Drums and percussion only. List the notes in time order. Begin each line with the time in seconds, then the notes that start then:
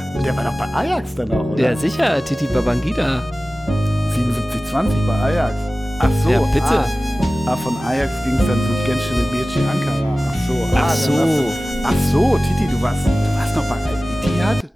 6.02 kick, ride
6.42 ride
6.82 ride
7.22 snare, ride
7.61 ride
8.00 ride
8.39 kick, ride
8.77 ride
9.16 kick, ride
9.56 snare, ride
9.95 ride
10.33 ride
10.73 kick, ride
11.12 ride
11.51 ride
11.90 snare, ride
12.30 ride
12.69 ride
13.07 kick, ride
13.46 ride
13.85 kick, ride
14.25 snare, ride